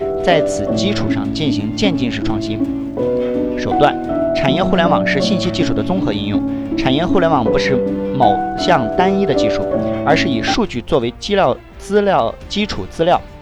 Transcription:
Already playing: G2 D4 E4 G4 B4 E5 F#5
0.29 D4 D5
0.67 A2 C#5
1.08 C#4
1.47 D4
1.84 C#4
2.22 E4
2.60 C#4
2.97 B2 B4
3.35 D4
3.71 E4 F#5
4.09 D4 E5
4.48 F#3
4.83 D4 D5
5.20 A2 C#5
5.60 C#4
5.97 D4
6.34 C#4
6.71 E4
7.09 C#4
7.46 G2 B4
7.86 D4
8.22 E4 F#5
8.58 D4 E5
8.98 G4
9.34 D4 D5
9.71 A2 C#5
10.11 C#4
10.48 D4 G5

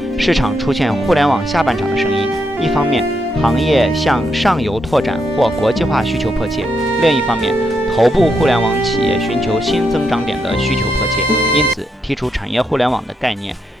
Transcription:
Already playing: G2 A#3 C4 D4
0.00 G4 C5
0.86 G2 D4 D5
1.76 A#3 D4 G4 G5
2.57 A#3 D4 F4 G4 F5
3.34 D#2 D#4 D#5
4.14 A#3 C4 G4
4.94 D4 D5
4.98 A#3 C4 G4
5.75 C2 D#4 D#5
6.63 A#3 C4 G4 A#4 A#5
7.42 A#3 C4 G4 A4 A5
8.16 A#1 G4
8.20 G5
8.93 A#3 D4 G4
9.28 F4 F5
9.66 A#3 D4 G4
9.70 G5
10.51 C2 C5 C6
11.29 A3 D#4 A4

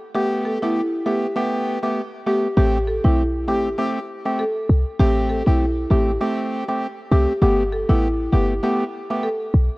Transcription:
0.14 A3 B3 G4
0.45 A4
0.62 A3 B3 E4 G4
1.06 A3 B3 G4
1.36 A3 B3 G4
1.83 A3 B3 G4
2.26 A3 B3 G4
2.57 A1 A3 C4 G4
2.87 A4
3.04 B1 A3 C4 E4 G4
3.48 A1 A3 C4 G4
3.78 A3 C4 G4
4.25 A3 C4 G4
4.39 A4
4.69 C2
5.00 A1 A3 C4 G4
5.30 A4
5.46 B1 A3 C4 E4 G4
5.90 A1 A3 C4 G4
6.21 A3 C4 G4
6.68 A3 C4 G4
7.11 C2 A3 C4 G4
7.42 G1 A3 B3 G4
7.72 A4
7.89 A1 A3 B3 E4 G4
8.32 G1 A3 B3 G4
8.63 A3 B3 G4
9.10 A3 B3 G4
9.23 A4
9.54 B1

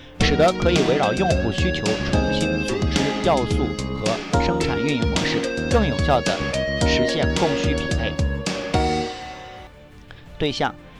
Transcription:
0.20 D#2 F#3 A#3 D#4 F#4 A#4, kick, closed hi-hat
0.48 closed hi-hat
0.62 D#2, kick
0.75 D#3 F#3 A#3 D#4 F#4, snare, closed hi-hat
1.03 C5, closed hi-hat
1.17 D#2, closed hi-hat
1.30 F#2 C#5, kick, closed hi-hat
1.58 D#2, kick, closed hi-hat
1.86 snare, closed hi-hat
2.00 C#2
2.13 D#2 G#3 C4 D#4 G#4 C5, kick, closed hi-hat
2.27 C#2
2.41 D#2, closed hi-hat
2.68 G#4, closed hi-hat
2.82 D#2, kick
2.95 G#3 C4 D#4 G#4, snare, closed hi-hat
3.24 C2, closed hi-hat
3.37 closed hi-hat
3.51 D#2, kick, closed hi-hat
3.79 C2, closed hi-hat
4.06 snare, closed hi-hat
4.33 D#2 A#3 C#4 F4 A#4, kick, closed hi-hat
4.61 A#4, closed hi-hat
4.89 closed hi-hat
5.02 D#2, kick
5.15 D#3 A#3 C#4 F4 A#4, snare, closed hi-hat
5.44 C5, closed hi-hat
5.57 D#2, closed hi-hat
5.71 C#2 C#5, kick, closed hi-hat
5.99 D#2, kick, closed hi-hat
6.26 snare, closed hi-hat
6.40 C#2
6.54 C2 D#5, closed hi-hat
6.68 C#2
6.81 D#2 A#3 C#4 F4 A#4, kick, closed hi-hat
7.09 C#5, closed hi-hat
7.23 D#2, kick
7.36 A#3 C#4 F4 A#4, snare, closed hi-hat
7.64 D#2, kick, closed hi-hat
7.78 closed hi-hat
7.91 D#2, kick, closed hi-hat
8.19 C#2, kick, closed hi-hat
8.46 snare, closed hi-hat
8.74 D#2 A#3 D#4 F#4 A#4 F#5, kick, crash

